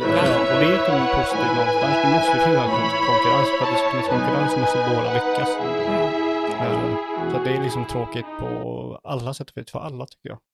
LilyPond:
<<
  \new Staff \with { instrumentName = "Violin section" } { \time 6/8 \key e \major \tempo 4. = 42 e''4 fis''8 gis''4. | b''4 a''8 gis''4 fis''8 | e''4. r4. | }
  \new Staff \with { instrumentName = "Violin section" } { \time 6/8 \key e \major cis''4. b'8 e''8 b'8 | cis''4. b'4. | gis'2~ gis'16 r8. | }
  \new Staff \with { instrumentName = "Viola section" } { \time 6/8 \key e \major <e' b'>8 <e' b'>8 <e' b'>8 <e' b'>8 <e' b'>8 <e' b'>8 | <e' cis''>8 <e' cis''>8 <e' cis''>8 <dis' b'>8 <dis' b'>8 <dis' b'>8 | <e' gis'>8 <e' gis'>8 <e' gis'>8 fis'8 e'8 dis'8 | }
  \new Staff \with { instrumentName = "Cello section" } { \clef bass \time 6/8 \key e \major gis,4. gis,4. | a,4. b,4. | e,4. e,4. | }
  \new Staff \with { instrumentName = "Double bass section" } { \clef bass \time 6/8 \key e \major gis,,4. gis,,4. | a,,4. b,,4. | e,,4. e,,4. | }
>>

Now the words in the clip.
Ja. Ja, och det är ju inte en positivt någonstans. Det måste ju finnas kon- konkurrens. För att det ska finnas Mm. konkurrens så måste båda lyckas. Mm. Mm. Ja, Eh, så. det är liksom tråkigt på alla sätt och vis, för alla tycker jag.